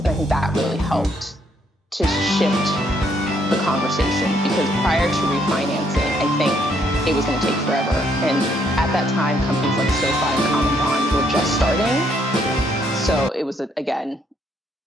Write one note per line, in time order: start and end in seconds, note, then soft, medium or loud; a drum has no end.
0.05 0.28 E1 medium
0.05 0.28 G2 medium
0.05 0.29 D3 medium
0.05 kick loud
0.05 open hi-hat medium
0.29 0.53 G1 medium
0.29 0.53 G2 medium
0.29 0.53 D3 medium
0.29 kick medium
0.29 open hi-hat soft
0.54 0.77 G2 medium
0.54 0.78 E3 medium
0.54 snare loud
0.54 open hi-hat medium
0.79 1.02 G2 medium
0.79 1.03 E3 medium
0.79 kick medium
0.79 open hi-hat soft
0.93 1.04 G2 medium
1.05 kick loud
1.05 crash medium
2.03 2.52 G2 medium
2.03 2.26 G2 medium
2.03 2.51 D3 medium
2.03 2.30 G3 medium
2.03 2.29 B3 medium
2.03 2.28 D4 medium
2.03 2.27 G4 medium
2.03 2.55 B4 medium
2.03 kick loud
2.03 crash loud
2.27 2.51 G3 medium
2.27 2.53 G3 medium
2.27 2.53 B3 medium
2.27 2.54 D4 medium
2.27 2.54 G4 medium
2.52 3.51 G2 medium
2.52 3.51 D3 medium
2.52 3.28 G3 medium
2.52 3.27 B3 medium
2.52 3.27 D4 medium
2.52 3.25 G4 medium
2.52 2.76 D5 medium
2.52 snare loud
2.52 open hi-hat medium
2.76 3.00 B2 medium
2.76 3.00 E5 medium
2.89 kick medium
3.02 3.24 D2 medium
3.02 3.28 F#5 medium
3.02 kick medium
3.02 open hi-hat medium
3.26 3.49 D2 medium
3.26 3.49 G3 medium
3.26 3.50 B3 medium
3.26 3.53 D4 medium
3.26 3.52 G4 medium
3.26 3.75 E5 loud
3.51 3.77 G3 medium
3.51 3.76 B3 medium
3.51 3.76 D4 medium
3.51 3.75 G4 medium
3.51 snare loud
3.51 open hi-hat soft
3.76 4.00 G3 medium
3.76 4.00 B3 medium
3.76 4.02 D4 medium
3.76 4.01 G4 medium
3.76 4.01 D5 medium
3.99 4.49 G2 medium
3.99 4.22 G2 medium
3.99 4.50 D3 medium
3.99 4.27 G3 medium
3.99 4.27 B3 medium
3.99 4.26 D4 loud
3.99 4.25 G4 medium
3.99 4.25 B4 medium
3.99 kick loud
3.99 open hi-hat medium
4.25 4.47 G3 medium
4.25 4.50 G3 medium
4.25 4.51 B3 medium
4.25 4.52 D4 medium
4.25 4.52 G4 medium
4.25 4.49 A4 medium
4.49 5.48 G2 medium
4.49 5.48 D3 medium
4.49 5.25 G3 medium
4.49 5.24 B3 medium
4.49 5.23 D4 medium
4.49 5.22 G4 loud
4.49 4.74 A4 medium
4.49 snare loud
4.49 open hi-hat medium
4.74 4.97 B2 loud
4.74 4.97 B4 medium
4.86 kick medium
4.99 5.21 D2 medium
4.99 5.45 D5 medium
4.99 kick medium
4.99 open hi-hat medium
5.11 snare soft
5.23 5.47 D2 medium
5.23 5.46 G3 medium
5.23 5.48 B3 medium
5.23 5.49 D4 medium
5.23 5.49 G4 medium
5.47 5.74 G3 medium
5.47 5.73 B3 medium
5.47 5.72 D4 medium
5.47 5.71 G4 medium
5.47 snare loud
5.47 open hi-hat medium
5.72 5.97 G3 medium
5.72 5.96 B3 medium
5.72 5.96 D4 medium
5.72 5.95 G4 medium
5.95 6.44 D2 medium
5.95 6.19 D2 medium
5.95 6.45 A2 medium
5.95 6.23 D3 medium
5.95 6.21 A3 loud
5.95 6.20 F#4 loud
5.95 6.47 C5 medium
5.95 kick loud
5.95 open hi-hat medium
6.21 6.43 D3 loud
6.21 6.45 D3 medium
6.21 6.46 A3 medium
6.21 6.47 F#4 medium
6.45 7.44 D2 loud
6.45 7.41 A2 medium
6.45 7.21 D3 medium
6.45 7.19 A3 medium
6.45 7.18 F#4 loud
6.45 6.68 D5 medium
6.45 snare loud
6.45 open hi-hat medium
6.45 tambourine medium
6.70 6.93 F#2 loud
6.70 7.16 E5 medium
6.82 kick medium
6.94 7.17 A1 medium
6.94 kick loud
6.94 open hi-hat medium
7.18 7.41 A1 medium
7.18 7.43 D3 medium
7.18 7.43 A3 medium
7.18 7.44 F#4 medium
7.26 7.57 E5 medium
7.42 7.91 A2 medium
7.42 7.69 D3 medium
7.42 7.67 A3 medium
7.42 7.66 F#4 medium
7.42 snare loud
7.42 open hi-hat medium
7.42 tambourine medium
7.67 7.92 D3 medium
7.67 7.91 A3 medium
7.67 7.91 F#4 medium
7.67 9.36 G5 medium
7.92 8.14 C2 medium
7.92 8.38 C3 medium
7.92 8.39 G3 medium
7.92 8.18 C4 loud
7.92 8.17 E4 medium
7.92 8.16 G4 medium
7.92 8.15 C5 medium
7.92 kick loud
7.92 open hi-hat medium
8.16 8.39 C3 loud
8.16 8.39 C4 medium
8.16 8.40 E4 medium
8.16 8.40 G4 medium
8.16 8.41 C5 medium
8.40 9.39 C3 loud
8.40 9.39 G3 medium
8.40 9.15 C4 medium
8.40 9.14 E4 loud
8.40 9.14 G4 medium
8.40 9.12 C5 medium
8.40 snare loud
8.40 open hi-hat medium
8.40 tambourine medium
8.66 8.88 E2 loud
8.78 kick medium
9.14 9.38 C4 medium
9.14 9.39 E4 medium
9.14 9.39 G4 medium
9.14 9.40 C5 medium
9.39 9.65 C4 medium
9.39 9.64 E4 medium
9.39 9.63 G4 medium
9.39 9.62 C5 medium
9.39 kick medium
9.52 snare medium
9.63 9.88 C4 medium
9.63 9.88 E4 medium
9.63 9.88 G4 medium
9.63 9.88 B4 medium
9.63 9.87 C5 medium
9.63 mid tom medium
9.76 snare medium
9.88 10.35 D2 medium
9.88 10.44 D2 loud
9.88 10.36 A2 loud
9.88 10.14 D3 loud
9.88 10.12 A3 medium
9.88 11.59 D4 medium
9.88 11.59 F#4 medium
9.88 10.11 F#4 loud
9.88 11.59 A4 medium
9.88 10.40 C5 medium
9.88 11.59 D5 medium
9.88 kick loud
9.88 crash loud
10.12 10.37 D3 medium
10.12 10.38 A3 medium
10.12 10.38 F#4 medium
10.12 tambourine medium
10.36 10.86 D2 medium
10.36 10.87 A2 loud
10.36 10.62 D3 loud
10.36 10.62 A3 medium
10.36 10.60 F#4 loud
10.36 10.84 D5 medium
10.36 snare loud
10.36 open hi-hat medium
10.36 tambourine loud
10.50 10.61 D3 loud
10.61 10.85 C2 medium
10.61 11.60 D2 medium
10.61 11.59 A2 medium
10.61 11.35 D3 medium
10.61 11.37 A3 medium
10.61 11.37 F#4 medium
10.61 kick medium
10.61 tambourine medium
10.85 11.58 D2 loud
10.85 11.33 A2 loud
10.85 11.34 D3 loud
10.85 11.35 A3 loud
10.85 11.35 F#4 loud
10.85 11.61 D5 medium
10.85 open hi-hat medium
10.85 tambourine medium
11.10 11.23 D2 medium
11.10 kick medium
11.10 tambourine medium
11.24 11.46 D2 medium
11.35 11.59 A2 medium
11.35 11.59 D3 medium
11.35 11.60 A3 medium
11.35 11.60 F#4 medium
11.35 snare loud
11.35 open hi-hat medium
11.35 tambourine loud
11.48 11.59 A1 loud
11.59 11.82 C2 medium
11.59 11.84 G3 medium
11.59 13.29 C4 medium
11.59 11.85 C4 medium
11.59 13.29 E4 medium
11.59 11.85 E4 medium
11.59 13.29 G4 medium
11.59 11.86 G4 medium
11.59 13.29 C5 medium
11.59 11.87 C5 medium
11.59 11.86 E5 medium
11.59 kick loud
11.63 11.83 C3 medium
11.84 12.34 C3 medium
11.84 12.07 C3 medium
11.84 12.34 G3 medium
11.84 12.13 C4 medium
11.84 12.12 E4 loud
11.84 12.10 G4 medium
11.84 12.10 C5 loud
11.84 12.11 F#5 loud
11.84 open hi-hat medium
12.10 12.36 C4 medium
12.10 12.35 E4 medium
12.10 12.36 G4 medium
12.10 12.37 C5 medium
12.10 12.35 E5 loud
12.10 tambourine medium
12.32 12.83 C3 loud
12.32 12.84 G3 medium
12.32 12.58 C4 medium
12.32 12.80 G5 medium
12.32 snare loud
12.32 open hi-hat medium
12.32 tambourine medium
12.36 12.60 C4 loud
12.36 12.59 E4 loud
12.36 12.59 G4 loud
12.36 12.58 C5 loud
12.46 12.57 C3 medium
12.58 13.02 A2 medium
12.58 13.29 C4 medium
12.58 13.29 E4 medium
12.58 13.29 G4 medium
12.58 13.29 C5 medium
12.58 kick medium
12.58 tambourine medium
12.81 13.29 C3 loud
12.81 13.29 G3 loud
12.81 13.29 C4 loud
12.81 13.29 E4 loud
12.81 13.29 G4 loud
12.81 13.29 C5 loud
12.81 open hi-hat medium
12.81 tambourine medium
13.07 13.29 B1 loud
13.07 kick medium
13.07 tambourine medium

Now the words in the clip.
And I think that really helped to shift the conversation because prior to refinancing, I think it was going to take forever. And at that time, companies like SoFi and CommonBond were just starting. So it was, again,